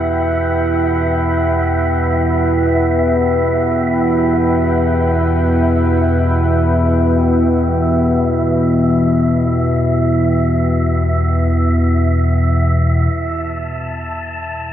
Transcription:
Already playing: E2 B2 E4 B4 E5 F#5 G5
13.13 E2 B2 A5

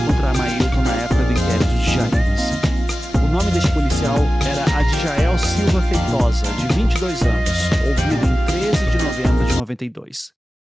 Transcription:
Already playing: F3 G#3 C4 D#4 F4 G4 F5
0.09 A#1 G#5, kick, shaker
0.34 G5, cross-stick, open hi-hat, low conga, shaker
0.48 snare, shaker
0.60 F5, kick, snare, shaker
0.72 A#1, cross-stick
0.85 F3 G#3 C4 D#4 G4, open hi-hat, shaker
0.98 shaker
1.10 A#1 F3 A#3 C4 D#4 G#4 D5, kick, shaker
1.36 F2 C5, cross-stick, open hi-hat, shaker
1.49 high conga, shaker
1.60 F5, kick, snare, shaker
1.75 shaker
1.86 F2 F3 A#3 C4 D#4 G#4, open hi-hat, low conga, shaker
2.00 A#2, shaker
2.12 A#2 D#5, kick, shaker
2.25 G2, shaker
2.37 F3 A#3 C4 D#4 F4, open hi-hat, shaker
2.51 low conga, shaker
2.63 F3 A#3 C4 D#4 G#4, kick, cross-stick, snare, shaker
2.77 shaker
2.88 cross-stick, open hi-hat, shaker
3.02 shaker
3.14 A#1 F3 A#3 C4 D4 F4 G#4 F5, kick, shaker
3.40 F2, open hi-hat, ride, shaker
3.52 high conga, shaker
3.64 kick, snare, shaker
3.78 shaker
3.90 F2 F3 A#3 C4 D4 G#4 G#5, open hi-hat, ride, low conga, shaker
4.04 A#2, shaker
4.16 A#1, kick, shaker
4.41 cross-stick, open hi-hat, ride, low conga, shaker
4.54 snare, shaker
4.56 shaker
4.67 A#5, kick, snare, shaker
4.80 A#1, cross-stick
4.92 F3 A#3 D4 D#4 G4 G5, open hi-hat, ride, shaker
5.05 shaker
5.07 shaker
5.17 A#1 F3 A#3 D4 D#4 G4, kick, shaker
5.42 F2, cross-stick, open hi-hat, ride, shaker
5.56 high conga, shaker
5.68 kick, snare, shaker
5.82 shaker
5.93 F2 F3 A#3 D4 D#4 G4, open hi-hat, ride, low conga, shaker
6.07 A#2, shaker
6.20 A#1, kick, shaker
6.44 F3 A#3 D4 D#4 F4, open hi-hat, ride, shaker
6.58 low conga, shaker
6.70 F3 A#3 D4 D#4 G4, kick, cross-stick, snare, shaker
6.84 A#1
6.95 cross-stick, open hi-hat, ride, shaker
7.09 shaker
7.21 A#1 F3 G#3 C4 D#4 G4 D#5, kick, shaker
7.46 F2, open hi-hat, ride, shaker
7.59 high conga, shaker
7.61 shaker
7.72 kick, snare, shaker
7.85 shaker
7.96 F2 F3 G#3 C4 D#4 G5, open hi-hat, ride, low conga, shaker
7.98 G4, shaker
8.10 A#2 D5 D#5, shaker
8.17 D5
8.23 A#1 F5, kick, shaker
8.48 cross-stick, open hi-hat, ride, low conga, shaker
8.61 snare, shaker
8.73 D#5, kick, snare, shaker
8.87 A#1, cross-stick
8.99 F3 G#3 C4 D#4 G4, open hi-hat, ride, shaker
9.12 shaker
9.24 A#1 F3 A#3 C4 D#4 G#4 A#4, kick, shaker
9.37 high conga, shaker
9.49 F2, cross-stick, open hi-hat, ride, shaker

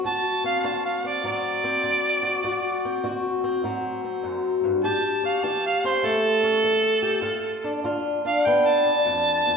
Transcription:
Already playing: F#3
0.05 D2 F#4 A5
0.44 C4 F5
0.64 D3 F#4 A5
0.85 F5
1.04 C4 D5
1.24 A2 F#3 D5
1.64 C4
1.84 D3
2.23 F#4
2.44 D2 F#4
2.85 C4
3.04 D3 F#4
3.44 C4
3.64 A2 F#3
4.04 C4
4.23 F#2
4.64 G2
4.84 A2 G4 A5
5.23 C#4 F5
5.43 E3 G4 A5
5.66 F5
5.84 C#4 C5
6.03 E2 A3 A4
6.43 C#4
6.64 E3
7.02 G4
7.21 G2 F4
7.64 D4
7.84 D3 F4
8.25 D4 F5
8.46 D3 B3 G5
8.67 A5
8.85 D4
9.06 F2
9.46 E2

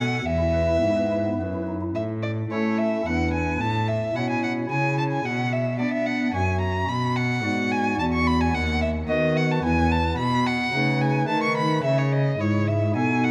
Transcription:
Already playing: B2 A4 F#5
0.10 B3
0.25 E2 E5
0.39 E4
0.53 B4
0.68 E4
0.82 G#2 B3
0.97 B4
1.11 E4
1.26 B3
1.39 F#2 B4
1.54 E4
1.68 D#4
1.82 E4
1.95 A2 E5
2.22 D5
2.51 A3 C#4 E4 A4 C#5
2.78 E5
3.05 E2 D4 E4 B4 F#5
3.33 G#5
3.60 A2 A5
3.88 E5
4.14 B2 C#4 E4 C#5 F#5
4.30 G#5
4.43 F#5
4.70 C#3 C#4 E4 C#5 G#5
4.98 A5
5.12 G#5
5.25 B2 F#5
5.53 E5
5.79 B3 D4 D5
5.94 E5
6.06 F#5
6.34 F#2 C#4 F#4 E5 G#5
6.61 A#5
6.88 B2 B5
7.16 F#5
7.43 G#2 B3 F#4 D5
7.72 G#5
7.99 E2 B3 F#4 D5 A5
8.13 C#6
8.27 B5
8.41 G#5
8.53 D#2 F#5
8.82 E5
9.08 D#3 B3 F#4 B4 D#5
9.37 F#5
9.51 A5
9.63 E2 B3 E4 B4 G#5
9.92 A5
10.18 B2 B5
10.47 F#5
10.73 C#3 A3 D#4 B4
11.01 G#5
11.28 D#3 A3 D#4 B4 A5
11.43 C#6
11.57 B5
11.83 C#3 E5
11.98 C#5
12.12 D#5
12.39 G#2 G#3 E4 G#4 C#5
12.68 E5
12.95 B2 B3 D#4 A4 G#5
13.24 F#5

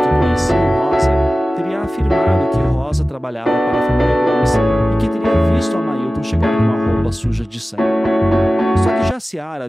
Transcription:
Already playing: B3 D4 F#4 A4 D5
0.11 D2
0.21 E1 B3 D4 F#4 A4 D5
0.38 F1
0.48 F#1 C#4 E4 F#4 A4 E5
0.91 C#4 E4 F#4 A4 E5, muted fingered electric bass stroke
1.02 C#2
1.83 muted fingered electric bass stroke
2.00 C#2
2.10 C#4 E4 F#4 A4 E5
2.27 F#2
2.54 A#1
2.64 B1
2.91 D2
3.45 B3 D4 F#4 A4 D5
3.72 B3 D4 F#4 A4 D5, muted fingered electric bass stroke
3.89 B1
3.99 B3 D4 F#4 A4 D5
4.26 B3 D4 F#4 A4 D5
4.43 B1
4.53 A1 A3 C#4 E4 G#4 C#5
4.70 G#1
4.80 A1
5.24 A3 C#4 E4 G#4 C#5, muted fingered electric bass stroke
5.34 E2
6.16 muted fingered electric bass stroke
6.32 E2
6.42 A3 C#4 E4 G#4 C#5
6.59 A2
6.86 F1
6.96 F#1
7.23 A1
7.78 A3 C#4 E4 F#4 C#5
8.04 A3 C#4 E4 F#4 C#5, muted fingered electric bass stroke
8.21 F#1
8.31 A3 C#4 E4 F#4 C#5
8.58 A3 C#4 E4 F#4 C#5
8.75 F#2
8.85 A3 C#4 E4 F#4 E5
9.02 F1

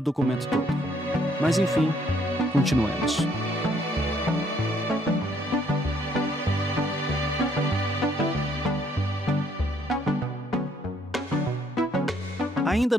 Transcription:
0.21 B2 D3 B3 F#4 C#5
0.52 B3 C#4
0.68 D3 F#3 B3 D4
0.84 F#2
1.14 D3 F#3 B3 D4
1.46 B2
1.77 D3 F#3 B3 C#4
2.08 F#2
2.39 B3 D4
2.56 D3 F#3 B3 C#4
2.71 D2 E3 A3 D5
3.02 A3 D4
3.18 E3 F#3 A3 D4
3.33 A2
3.64 E3 F#3 A3 D4
3.96 D2
4.27 E3 F#3 A3 D4
4.58 A2
4.90 A3 C#4
5.06 E3 F#3 A3 D4
5.21 G2 D3 B3 G4 D5
5.52 B3 D4
5.69 D3 G3 B3 D4
5.84 D2
6.15 D3 G3 B3 D4
6.47 G2
6.77 D3 G3 B3 D4
7.09 D2
7.39 B3 C#4
7.56 D3 G3 B3 D4
7.71 G2
8.02 B3 D4
8.19 D3 G3 B3 E4
8.35 D2
8.65 D3 G3 B3 D4
8.96 G2
9.27 D3 G3 B3 D4
9.59 D2
9.90 B3 C#4
10.06 D3 G3 B3 D4
10.22 B2
10.53 D3 F#3 B3 C#4
10.84 F#2
11.14 B3 C#4, cross-stick, snare
11.31 D3 F#3 B3 D4
11.46 B2
11.77 B3 E4
11.93 D3 F#3 B3 C#4
12.08 F#2, cross-stick, snare
12.39 B3 D4
12.56 D3 F#3 B3 C#4
12.71 D2

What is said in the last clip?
documento todo. Mas enfim, continuemos. Ainda